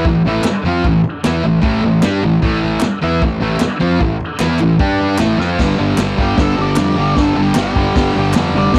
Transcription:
0.05 fingered electric bass A1, distorted electric guitar A2 E3, kick, floor tom
0.25 fingered electric bass A1, distorted electric guitar A2 E3 A3, floor tom
0.44 muted fingered electric bass stroke, muted distorted electric guitar stroke, snare, clap, floor tom
0.63 fingered electric bass F2, distorted electric guitar F3 C4 F4, floor tom
0.84 fingered electric bass A1, distorted electric guitar A2 E3, kick, floor tom
1.04 floor tom
1.24 fingered electric bass E2, distorted electric guitar E3 B3 E4, snare, clap, floor tom
1.43 fingered electric bass A1, distorted electric guitar A2 E3, floor tom
1.61 fingered electric bass A1, distorted electric guitar A2 E3 A3, kick, floor tom
1.83 fingered electric bass A1, distorted electric guitar A2 E3, floor tom
2.02 fingered electric bass G2, distorted electric guitar G3 D4 G4, snare, clap, floor tom
2.23 fingered electric bass A1, distorted electric guitar A2 E3, floor tom
2.42 fingered electric bass A1, distorted electric guitar A2 E3 A3, kick, floor tom
2.63 floor tom
2.80 muted fingered electric bass stroke, muted distorted electric guitar stroke, snare, clap, floor tom
3.02 fingered electric bass E2, distorted electric guitar E3 B3 E4, floor tom
3.22 fingered electric bass A1, distorted electric guitar A2 E3, kick, floor tom
3.40 fingered electric bass A1, distorted electric guitar A2 E3 A3, floor tom
3.60 muted fingered electric bass stroke, muted distorted electric guitar stroke, snare, clap, floor tom
3.80 fingered electric bass F2, distorted electric guitar F3 C4 F4, floor tom
4.00 fingered electric bass A1, distorted electric guitar A2 E3, kick, floor tom
4.20 floor tom
4.39 fingered electric bass E2, distorted electric guitar E3 B3 E4, snare, clap, floor tom
4.59 fingered electric bass A1, distorted electric guitar A2 E3, clap, floor tom
4.79 fingered electric bass G2, distorted electric guitar G3 D4 G4, kick, floor tom
5.00 floor tom
5.18 fingered electric bass A1, distorted electric guitar A2 E3 A3, snare, clap, floor tom
5.37 fingered electric bass F2, distorted electric guitar F3 C4 F4, snare
5.58 fingered electric bass G1, distorted electric guitar G2 D3 G3, kick, snare, crash
5.79 fingered electric bass G1, distorted electric guitar G2 D3 G3
5.97 fingered electric bass G1, distorted electric guitar G2 D3 G3, snare, clap, open hi-hat
6.18 fingered electric bass G1, distorted electric guitar G2 D3 G3, lead electric guitar G4, kick
6.37 fingered electric bass G1, distorted electric guitar G2 D3 G3, kick, snare, open hi-hat
6.41 lead electric guitar A4
6.56 fingered electric bass G1, distorted electric guitar G2 D3 G3
6.61 lead electric guitar D5
6.76 fingered electric bass F2, distorted electric guitar G2 D3 G3, snare, clap, open hi-hat
6.96 fingered electric bass G1, distorted electric guitar G2 D3 G3
7.15 fingered electric bass G1, distorted electric guitar G2 D3 G3, kick, snare, open hi-hat
7.22 lead electric guitar A4
7.36 fingered electric bass G1, distorted electric guitar G2 D3 G3
7.43 lead electric guitar G4
7.55 fingered electric bass G1, distorted electric guitar G2 D3 G3, snare, clap, open hi-hat
7.63 lead electric guitar G4
7.76 fingered electric bass G1, distorted electric guitar G2 D3 G3, kick
7.95 fingered electric bass G1, distorted electric guitar G2 D3 G3, kick, snare, open hi-hat
8.15 fingered electric bass G1, distorted electric guitar G2 D3 G3
8.33 fingered electric bass F2, distorted electric guitar G2 D3 G3, snare, clap, open hi-hat
8.53 fingered electric bass F1, distorted electric guitar G2 D3 G3
8.58 lead electric guitar D5
8.74 fingered electric bass E1, distorted electric guitar E2 B2, kick, snare, open hi-hat

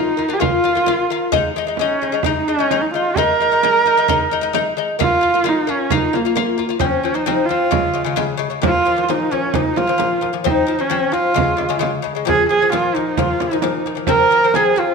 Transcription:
Already playing: lute A#3 F4, horsehead fiddle D#4
0.17 lute A#3 F4, frame drum
0.29 lute A#3 F4
0.34 horsehead fiddle G#4
0.40 lute A#3 F4, horsehead fiddle F4, frame drum
0.64 lute A#3 F4
0.75 lute A#3 F4, frame drum
0.86 lute A#3 F4, frame drum
1.10 lute A#3 F4
1.32 lute G#3 D#4, frame drum
1.56 lute G#3 D#4
1.67 lute G#3 D#4, frame drum
1.77 lute G#3 D#4, horsehead fiddle C#4, frame drum
2.02 lute G#3 D#4, frame drum
2.12 lute G#3 D#4
2.23 lute G#3 D#4, horsehead fiddle D#4, frame drum
2.38 horsehead fiddle D#4
2.48 lute G#3 D#4, horsehead fiddle C#4
2.59 lute G#3 D#4, frame drum
2.71 lute G#3 D#4, frame drum
2.82 horsehead fiddle D#4
2.93 lute G#3 D#4, horsehead fiddle F4
3.16 lute G#3 D#4, horsehead fiddle A#4, frame drum
3.40 lute G#3 D#4
3.51 lute G#3 D#4, frame drum
3.63 lute G#3 D#4, frame drum
3.85 lute G#3 D#4, frame drum
3.97 lute G#3 D#4
4.08 lute G#3 D#4, frame drum
4.31 lute G#3 D#4
4.41 lute G#3 D#4, frame drum
4.53 lute G#3 D#4, frame drum
4.77 lute G#3 D#4
4.99 lute A#3 F4, horsehead fiddle F4, frame drum
5.21 lute A#3 F4, frame drum
5.34 lute A#3 F4
5.44 lute A#3 F4, frame drum
5.49 horsehead fiddle D#4
5.67 lute A#3 F4, horsehead fiddle C#4, frame drum
5.90 lute A#3 F4, horsehead fiddle D#4, frame drum
6.13 lute A#3 F4, horsehead fiddle A#3, frame drum
6.25 lute A#3 F4
6.36 lute A#3 F4, frame drum
6.58 lute A#3 F4, frame drum
6.69 lute A#3 F4
6.79 lute F3 C4, horsehead fiddle C#4, frame drum
7.04 lute F3 C4, frame drum
7.14 lute F3 C4, horsehead fiddle D#4
7.26 lute F3 C4, frame drum
7.46 lute F3, horsehead fiddle F4
7.50 lute C4, frame drum
7.71 lute C#3 G#3, frame drum
7.94 lute C#3 G#3
8.04 lute C#3 G#3
8.16 lute C#3 G#3, frame drum
8.37 lute C#3 G#3, frame drum
8.50 lute C#3 G#3
8.62 lute A#2 F3, frame drum
8.67 horsehead fiddle F4
8.85 lute A#2 F3, frame drum
8.97 lute A#2 F3
9.03 horsehead fiddle F4
9.09 lute A#2 F3, horsehead fiddle D#4, frame drum
9.31 lute A#2 F3, horsehead fiddle C#4, frame drum
9.54 lute A#2 F3, horsehead fiddle D#4, frame drum
9.76 lute A#2 F3, horsehead fiddle F4, frame drum
9.87 lute A#2 F3
9.98 lute A#2 F3, frame drum
10.21 lute A#2 F3, frame drum
10.33 lute A#2 F3
10.44 lute F3 C4, horsehead fiddle D#4, frame drum
10.67 lute F3 C4, frame drum
10.79 lute F3 C4, horsehead fiddle C#4
10.90 lute F3 C4, frame drum
11.12 lute F3 C4, horsehead fiddle F4, frame drum
11.34 lute C#3 G#3, frame drum
11.57 lute C#3 G#3, frame drum
11.69 lute C#3 G#3
11.79 lute C#3 G#3, frame drum
12.02 lute C#3 G#3, frame drum
12.15 lute C#3 G#3
12.25 lute A#2 F3, horsehead fiddle G#4, frame drum
12.49 lute A#2 F3, horsehead fiddle G#4, frame drum
12.61 lute A#2 F3
12.72 lute A#2 F3, horsehead fiddle F4, frame drum
12.95 lute A#2 F3, horsehead fiddle D#4, frame drum
13.17 lute A#2 F3, horsehead fiddle F4, frame drum
13.40 lute A#2 F3, horsehead fiddle D#4, frame drum
13.51 lute A#2 F3
13.62 lute A#2 F3, frame drum
13.85 lute A#2 F3, frame drum
13.95 lute A#2 F3
14.07 lute F3 C4, horsehead fiddle A#4, frame drum
14.30 lute F3 C4, frame drum
14.44 lute F3 C4
14.54 lute F3 C4, horsehead fiddle G#4, frame drum
14.76 lute F3 C4, horsehead fiddle F4, frame drum

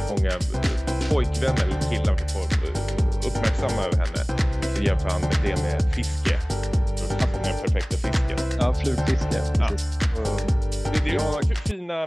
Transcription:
0.07 closed hi-hat, shaker
0.17 kick, closed hi-hat, shaker
0.31 finger snap, clap, closed hi-hat, shaker
0.41 kick, open hi-hat, shaker
0.54 fm bass C2, upright piano C3 E4 B4 C5 G5, closed hi-hat, shaker
0.64 kick, snare, clap, closed hi-hat, shaker
0.77 closed hi-hat, shaker
0.87 fm bass C2, upright piano E4 B4 C5 G5, open hi-hat, shaker
1.01 snare, closed hi-hat, shaker
1.11 fm bass D2, upright piano D3 D4 A4 C5 G5, kick, closed hi-hat, shaker
1.24 closed hi-hat, shaker
1.34 open hi-hat, shaker
1.48 fm bass D2, upright piano D3 D4 A4 C5 G5, closed hi-hat, shaker
1.58 kick, clap, closed hi-hat, shaker
1.71 fm bass D2, upright piano D3 D4 A4 C5 G5, closed hi-hat, shaker
1.81 fm bass D2, upright piano D3 D4 A4 C5 G5, open hi-hat, shaker
1.95 closed hi-hat, shaker
2.05 kick, closed hi-hat, shaker
2.18 finger snap, shaker
2.28 open hi-hat, shaker
2.42 shaker
2.52 kick, clap, closed hi-hat, shaker
2.65 shaker
2.75 fm bass G1, upright piano G3 D4 A4 A#4 G5, open hi-hat, shaker
2.88 finger snap, closed hi-hat, shaker
2.98 fm bass G1, upright piano G3 D4 A4 A#4 G5, kick, closed hi-hat, shaker
3.12 closed hi-hat, shaker
3.22 open hi-hat, shaker
3.35 fm bass G1, upright piano G3 D4 A4 A#4 G5, closed hi-hat, shaker
3.45 kick, clap, closed hi-hat, shaker
3.59 fm bass G2, upright piano G3 D4 A4 A#4 G5, closed hi-hat, shaker
3.69 fm bass G1, upright piano D4 A4 A#4 G5, open hi-hat, shaker
3.82 closed hi-hat, shaker
3.92 kick, closed hi-hat, shaker
4.05 finger snap, clap, shaker
4.15 kick, open hi-hat, shaker
4.29 fm bass C2, upright piano C3 E4 B4 C5 G5, closed hi-hat, shaker
4.39 fm bass C2, upright piano C3 E4 B4 C5 G5, kick, clap, closed hi-hat, shaker
4.53 shaker
4.62 fm bass C2, upright piano E4 B4 C5 E5, finger snap, open hi-hat, shaker
4.76 finger snap, closed hi-hat, shaker
4.86 fm bass D2, upright piano D3 D4 A4 C5 G5, kick, closed hi-hat, shaker
4.99 closed hi-hat, shaker
5.09 open hi-hat, shaker
5.23 fm bass D2, upright piano D3 D4 A4 C5 G5, closed hi-hat, shaker
5.33 kick, clap, closed hi-hat, shaker
5.46 fm bass D2, upright piano D3 D4 A4 C5 G5, closed hi-hat, shaker
5.56 fm bass D2, upright piano D3 D4 A4 C5 G5, open hi-hat, shaker
5.70 closed hi-hat, shaker
5.80 kick, closed hi-hat, shaker
5.93 finger snap, shaker
6.03 open hi-hat, shaker
6.17 shaker
6.27 kick, clap, closed hi-hat, shaker
6.40 shaker
6.50 fm bass G1, upright piano G3 D4 A4 A#4 G5, open hi-hat, shaker
6.63 finger snap, closed hi-hat, shaker
6.73 fm bass G1, upright piano G3 D4 A4 A#4 G5, kick, closed hi-hat, shaker
6.87 closed hi-hat, shaker
6.97 open hi-hat, shaker
7.10 fm bass G1, upright piano G3 D4 A4 A#4 G5, closed hi-hat, shaker
7.20 kick, clap, closed hi-hat, shaker
7.34 fm bass G1, upright piano G3 D4 A4 A#4 G5, closed hi-hat, shaker
7.44 fm bass G1, upright piano D4 A4 A#4 G5, open hi-hat, shaker
7.57 closed hi-hat, shaker
7.67 kick, closed hi-hat, shaker
7.81 finger snap, clap, shaker
7.91 kick, open hi-hat, shaker
8.04 fm bass C2, upright piano C3 E4 B4 C5 G5, closed hi-hat, shaker
8.14 fm bass C2, upright piano C3 E4 B4 C5 G5, kick, clap, closed hi-hat, shaker
8.28 shaker
8.37 fm bass C2, upright piano E4 B4 C5 E5, finger snap, open hi-hat, shaker
8.51 finger snap, closed hi-hat, shaker
8.61 fm bass D2, upright piano D3 D4 A4 C5 G5, kick, closed hi-hat, shaker
8.74 closed hi-hat, shaker
8.84 open hi-hat, shaker
8.98 fm bass D2, upright piano D3 D4 A4 C5 G5, closed hi-hat, shaker
9.08 kick, clap, closed hi-hat, shaker
9.21 fm bass D2, upright piano D3 D4 A4 C5 G5, closed hi-hat, shaker
9.31 fm bass D2, upright piano D3 D4 A4 C5 G5, open hi-hat, shaker
9.45 closed hi-hat, shaker
9.55 kick, closed hi-hat, shaker
9.68 finger snap, shaker
9.78 open hi-hat, shaker
9.92 shaker
10.02 kick, clap, closed hi-hat, shaker
10.15 shaker
10.25 fm bass G1, upright piano G3 D4 A4 A#4 G5, open hi-hat, shaker
10.38 finger snap, closed hi-hat, shaker
10.48 fm bass G1, upright piano G3 D4 A4 A#4 G5, kick, closed hi-hat, shaker
10.62 closed hi-hat, shaker
10.72 open hi-hat, shaker
10.85 fm bass G1, upright piano G3 D4 A4 A#4 G5, closed hi-hat, shaker
10.95 kick, clap, closed hi-hat, shaker
11.09 fm bass G2, upright piano G3 D4 A4 A#4 G5, closed hi-hat, shaker
11.19 fm bass G1, upright piano D4 A4 A#4 G5, open hi-hat, shaker
11.32 closed hi-hat, shaker
11.42 kick, closed hi-hat, shaker
11.56 finger snap, clap, shaker
11.66 kick, open hi-hat, shaker

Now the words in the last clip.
fånga eh, po- pojkvänner eller killar för att få uppmärksamma över henne. Så jämför han det med fiske. För att Ja. fånga den perfekta fisken. Ja, flugfiske, ja, precis. Och, Det, det är Ja. f- fina